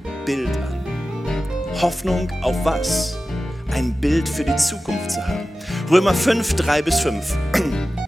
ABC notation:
X:1
M:4/4
L:1/8
Q:"Swing" 1/4=149
K:Bb
V:1 name="Steel-string acoustic guitar"
B G E F G A B c- | c z2 g f c A G- | G2 z3 e f _g | _a f =e _e d c B =A |
[K:Eb] (3G B d f e d B z _g |]
V:2 name="Steel-string acoustic guitar"
[E,G,B,DG] z [E,G,B,DG] z [E,G,B,DG] [B,DG] [E,G,B,DG] z | [F,CEA] z [F,CEA] z [F,CEA] [CEA] [F,CEA] z | [D,F,B,DA] z [D,F,B,DA] z [D,F,B,DA] [B,DA] [D,F,B,DA] z | [F,_A,EFc] z [F,A,EFc] z [D,F,B,D_A] [B,DA] [D,F,B,DA] z |
[K:Eb] [E,G,B,DG] z [E,G,B,DG] z [E,G,B,DG] [B,DG] [E,G,B,DG] z |]
V:3 name="Upright bass" clef=bass
E,,2 C,,2 B,,,2 G,,,2 | F,,,2 _G,,,2 =G,,,2 A,,,2 | B,,,2 C,,2 D,,2 =E,,2 | F,,2 _A,,2 B,,2 F,,2 |
[K:Eb] E,, z D,,2 C,,2 B,,,2 |]